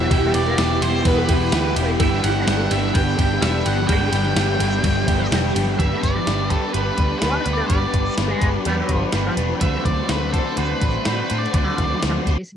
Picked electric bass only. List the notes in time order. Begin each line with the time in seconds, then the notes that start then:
0.11 E1
0.35 E1
0.58 E1
0.82 E1
1.05 E1
1.29 E1
1.52 D2
1.76 E1
2.00 G1
2.24 G1
2.47 G1
2.71 G1
2.95 G1
3.19 G1
3.42 E1
3.66 G1
3.89 G1
4.13 G1
4.36 G1
4.60 G1
4.84 G1
5.08 G1
5.32 E1
5.56 G1
5.79 G1
6.03 G1
6.27 G1
6.75 G1
6.98 D2
7.22 D2
7.46 D2
7.70 G1
7.93 G1
8.18 G1
8.42 G1
8.66 E2
8.89 G1
9.14 G1
9.37 E1
9.62 D2
9.85 D2
10.10 D2
10.58 D2
10.82 A1
11.06 A2
11.31 A2
11.54 D2
11.79 D2
12.04 D2
12.26 D2